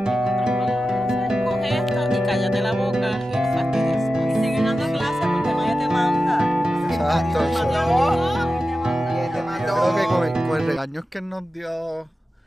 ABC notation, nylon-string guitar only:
X:1
M:4/4
L:1/16
Q:1/4=68
K:G
V:1 name="Nylon-string guitar" clef=bass
B,, G, [G,B,] B, G, B, [G,B,] G, B,, B, [G,B,] G, B, G, [G,B,] B, | [K:Ephr] C, E, [E,A,] A, E, A, [E,A,] E, D, F, [F,B,] B, F, B, [F,B,] F, | E,, E, [E,B,] B,, E, B,, [E,B,] E, B,, E, [E,B,] B,, E, B,, [E,B,] E, |]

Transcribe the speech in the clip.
En otras palabras, eso es coge esto y cállate la boca y no fastidies más. Y sigue dando clases porque nadie te manda. Nadie te Exacto. mandó. Nadie te manda. ¿Quién te Yo mandó? creo que con el, con el regaño que nos dio,